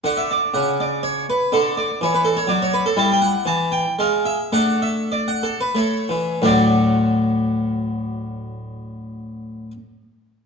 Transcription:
<<
  \new Staff \with { instrumentName = "Harpsichord" } { \time 3/4 \key d \major \tempo 4 = 107 << { fis''16 e''16 d''8 fis''8 d''8 cis''8 b'8 | a'8 d''8 cis''16 b'16 a'16 cis''16 d''16 cis''16 b'16 a'16 | a''16 g''16 fis''8 a''8 g''8 f''8 e''8 | fis''8 e''8 d''16 fis''16 a'16 b'16 cis''4 |
<d, a, fis a d' fis' d''>2.~ | <d, a, fis a d' fis' d''>2. | } \\ { d'2. | d'2. | e'2 r4 | d'2 r4 |
r2. | r2. | } >> }
  \new Staff \with { instrumentName = "Harpsichord" } { \clef bass \time 3/4 \key d \major d4 cis2 | d4 e4 fis4 | g4 e4 gis4 | a2 a8 e8 |
r2. | r2. | }
>>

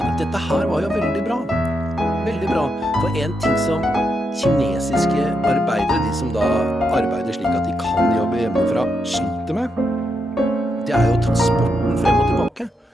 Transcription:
<<
  \new Staff \with { instrumentName = "Grand piano" } { \time 3/4 \key e \major \tempo 4 = 119 gis''4 cis''8. dis''16 e''4 | e''4 gis''4 gis''8. a''16 | b''4 e''8. fis''16 gis''4 | \key bes \minor des''4 f''4 f''8. aes''16 |
bes''4 ees''8. f''16 ges''4 | f''8. a''16 f''4 des''8 ees''8 | f''2 <des' des''>4 | <f' f''>8. <bes' bes''>4~ <bes' bes''>16 <aes' aes''>4 | }
  \new Staff \with { instrumentName = "Grand piano" } { \time 3/4 \key e \major e,4 <gis cis' e'>4 <gis cis' e'>4 | e,4 <gis b e'>4 <gis b e'>4 | gis,,4 <gis b e'>4 <gis b e'>4 | \key bes \minor des,4 <f aes f'>4 <f aes f'>4 |
ees,4 <bes des' ges'>4 <bes des' ges'>4 | f,4 <a c' f'>4 <ges, bes ees' bes'>4 | f,4 <a c' c''>4 <a c' c''>4 | <bes,,, bes,,>8 <f bes des'>8 <bes,,, bes,,>8 <f bes des'>8 <bes,,, bes,,>8 <f bes des'>8 | }
>>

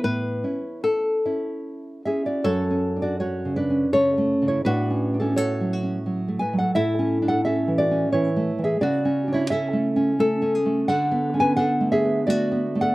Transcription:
<<
  \new Staff \with { instrumentName = "Nylon-string guitar" } { \time 3/4 \key a \major \tempo 4 = 86 b'4 a'4. r8 | \key fis \minor a'2 cis''4 | fis'4 a'8 fis'4. | e'2. |
fis'4 e'4 a'8 gis'8 | \key b \dorian fis'4 d'4 fis'4 | }
  \new Staff \with { instrumentName = "Nylon-string guitar" } { \time 3/4 \key a \major << { r2 r8 <gis' e''>16 <fis' d''>16 | \key fis \minor <fis' cis''>8. <fis' d''>16 <fis' cis''>8 <d' b'>8 <cis' a'>8. <e' cis''>16 | <d' b'>8. <cis' a'>16 <fis' cis''>4 r8 <b' gis''>16 <a' fis''>16 | <a' e''>8. <a' fis''>16 <a' e''>8 <fis' d''>8 <e' cis''>8. <gis' e''>16 |
<fis' d''>8. <e' cis''>16 <a' e''>4 r4 | \key b \dorian <a' fis''>8. <b' gis''>16 <a' fis''>8 <gis' e''>8 <fis' d''>8. <a' fis''>16 | } \\ { a,8 <cis' e'>4 <cis' e'>4 <cis' e'>8 | \tuplet 3/2 { fis,8 cis'8 d'8 cis'8 cis8 cis'8 cis8 a8 cis8 } | \tuplet 3/2 { a,8 cis'8 d'8 cis'8 fis8 cis'8 fis8 a8 fis8 } | \tuplet 3/2 { a,8 cis'8 d'8 cis'8 e8 cis'8 e8 a8 e8 } |
\tuplet 3/2 { cis8 cis'8 d'8 cis'8 a8 cis'8 a8 cis'8 a8 } | \tuplet 3/2 { d8 b8 cis'8 b8 a8 b8 a8 b8 a8 } | } >> }
>>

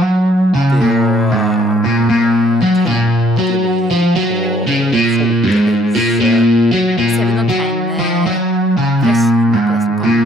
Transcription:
\new Staff \with { instrumentName = "Overdriven electric guitar" } { \clef bass \time 4/4 \key bes \minor \tempo 4 = 117 ges4 des8 bes,4 aes,4 bes,8 | bes,4 ges8 bes,4 ges4 f8 | ges4 des8 bes,4 aes,4 bes,8 | bes,4 ges8 bes,4 ges4 f8 |
ges4 des8 bes,4 aes,4 bes,8 | }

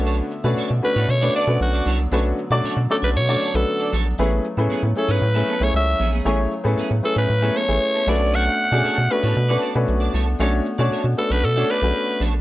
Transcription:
<<
  \new Staff \with { instrumentName = "Alto saxophone" } { \time 4/4 \key b \dorian \tempo 4 = 116 r4. b'8 cis''8 d''8 fis'8. r16 | r4. a'16 b'16 cis''8. a'8. r8 | r4. a'16 b'4 cis''16 e''8. r16 | r4. a'16 b'8. cis''4 d''8 |
fis''4. b'4 r4. | r4. a'16 b'16 a'8 b'4 r8 | }
  \new Staff \with { instrumentName = "Clean electric guitar" } { \time 4/4 \key b \dorian <d' a' cis''>8 r16 <d' a' d''>16 <d' a' cis''>8 r16 <d' a' cis''>16 r16 <d' a' d''>16 <d' a' d''>16 r8 <d' a' d''>16 <d' a' cis''>8 | <d' a' cis''>8 r16 <d' a' d''>16 <d' a' cis''>8 r16 <d' a' cis''>16 r16 <d' a' d''>16 <d' a' d''>16 r8 <d' a' d''>16 <d' a' cis''>8 | <b cis' gis'>8 r16 <b cis' a'>16 <b cis' gis'>8 r16 <b cis' gis'>16 r16 <b cis' a'>16 <b cis' a'>16 r8. <b cis' gis'>16 <b cis' gis'>16 | <b cis' gis'>8 r16 <b cis' a'>16 <b cis' gis'>8 r16 <b cis' gis'>16 r16 <b cis' a'>16 <b cis' a'>16 r8 <b cis' a'>16 <d' a' cis''>8 |
<d' a' cis''>8 r16 <d' a' d''>16 <d' a' cis''>8 r16 <d' a' cis''>16 r16 <d' a' d''>16 <d' a' d''>16 r8 <d' a' d''>16 <d' a' cis''>8 | <d' a' cis''>8 r16 <d' a' d''>16 <d' a' cis''>8 r16 <d' a' cis''>16 r16 <d' a' d''>16 <d' a' d''>16 r8. <d' a' cis''>8 | }
  \new Staff \with { instrumentName = "Grand piano" } { \time 4/4 \key b \dorian <a cis' d' fis' b'>8 r16 <a cis' d' fis' b'>8 r16 <a cis' d' fis' b'>8 r16 <a cis' d' fis' b'>16 r16 <a cis' d' fis' b'>8. r8 | <a cis' d' fis' b'>8 r16 <a cis' d' fis' d''>8 r16 <a cis' d' fis' d''>8 r16 <a cis' d' fis' d''>16 r16 <a cis' d' fis' b'>8. r8 | <a cis' e' gis' b'>8 r16 <a cis' e' gis' b'>8 r16 <a cis' e' gis' cis''>8 r16 <a cis' e' gis' b'>16 r16 <a cis' e' gis' cis''>8. r8 | <a cis' e' gis' cis''>8 r16 <a cis' e' gis' b'>8 r16 <a cis' e' gis' b'>8 r16 <a cis' e' gis' cis''>16 r16 <a cis' e' gis' b'>8. <a cis' d' fis' b'>8~ |
<a cis' d' fis' b'>8 r16 <a cis' d' fis' gis'>8 r16 <a cis' d' fis' b'>8 r16 <a cis' d' fis' b'>16 r16 <a cis' d' fis' b'>8. r8 | <a cis' d' fis' cis''>8 r16 <a cis' d' fis' cis''>8 r16 <a cis' d' fis' b'>8 r16 <a cis' d' fis' cis''>16 r16 <a cis' d' fis' b'>8. r8 | }
  \new Staff \with { instrumentName = "Woodwind section" } { \clef bass \time 4/4 \key b \dorian << { <d b>1~ | <d b>1 | <cis a>1~ | <cis a>2.~ <cis a>8 <d b>8~ |
<d b>1~ | <d b>1 | } \\ { a2.~ a8 fis8~ | fis1~ | fis1~ | fis2.~ fis8 r8 |
r1 | r1 | } >> }
  \new Staff \with { instrumentName = "Analog synth bass" } { \clef bass \time 4/4 \key b \dorian b,,8 r16 b,16 b,16 b,16 r16 a,16 b,8 r16 b,16 b,,8 c,8 | b,,8 r16 b,16 b,16 b,16 r16 b,,16 b,8 r16 b,,16 r8 ais,,8 | a,,8 r16 a,16 a,16 a,16 r16 gis,16 a,8 r16 b,,16 cis,8 ais,,8 | a,,8 r16 a,16 a,16 a,16 r16 a,16 a,8 r16 a,,16 r8 b,,8~ |
b,,8 r16 b,16 b,16 b,16 r16 a,16 b,8 r16 b,16 b,,8 c,8 | b,,8 r16 b,16 b,16 b,16 r16 b,,16 b,8 r16 b,,16 r8 ais,,8 | }
>>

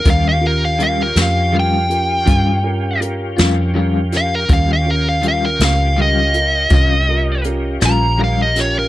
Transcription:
<<
  \new Staff \with { instrumentName = "Lead electric guitar" } { \time 12/8 \key ees \major \tempo 4. = 54 f''16 f''16 bes'16 f''16 f''16 bes'16 f''8 g''2 r4. f''16 bes'16 | f''16 f''16 bes'16 f''16 f''16 bes'16 f''8 ees''2 r8 bes''8 f''16 ees''16 des''16 bes'16 | }
  \new Staff \with { instrumentName = "Upright piano" } { \time 12/8 \key ees \major <des' f' g' bes'>8 <des' f' g' bes'>8 <des' f' g' bes'>8 <des' f' g' bes'>8 <des' f' g' bes'>8 <des' f' g' bes'>8 <des' f' g' bes'>8 <des' f' g' bes'>8 <des' f' g' bes'>8 <des' f' g' bes'>8 <des' f' g' bes'>8 <des' f' g' bes'>8 | <des' f' g' bes'>8 <des' f' g' bes'>8 <des' f' g' bes'>8 <des' f' g' bes'>8 <des' f' g' bes'>8 <des' f' g' bes'>8 <des' f' g' bes'>8 <des' f' g' bes'>8 <des' f' g' bes'>8 <des' f' g' bes'>8 <des' f' g' bes'>8 <des' f' g' bes'>8 | }
  \new Staff \with { instrumentName = "Tonewheel organ" } { \time 12/8 \key ees \major <des' f' g'>1. | <des' f' g'>1. | }
  \new Staff \with { instrumentName = "Clean electric guitar" } { \time 12/8 \key ees \major <ees g des' f'>8 r8 <ees g des' f'>8 r8 <ees g des' f'>8 r8 <ees g des' f'>8 r4 <g des' f'>8 <ees g des' f'>8 r8 | <ees g des' f'>8 r8 <ees g des' f'>8 r8 <ees g des' f'>8 r8 <ees g des' f'>8 r4 <g des' f'>8 <ees g des' f'>8 r8 | }
  \new Staff \with { instrumentName = "Fingered electric bass" } { \clef bass \time 12/8 \key ees \major ees,4. f,4. g,4. f,4. | ees,4. des,4. c,4. bes,,4. | }
  \new DrumStaff \with { instrumentName = "Drums" } \drummode { \time 12/8 <hh bd>4 hh8 <hh sn>4 hh8 <hh bd>4 hh8 <hh sn>4 <hh sn>8 | <hh bd>4 hh8 <hh sn>4 hh8 <hh bd>4 hh8 <hh sn>4 <hh sn>8 | }
>>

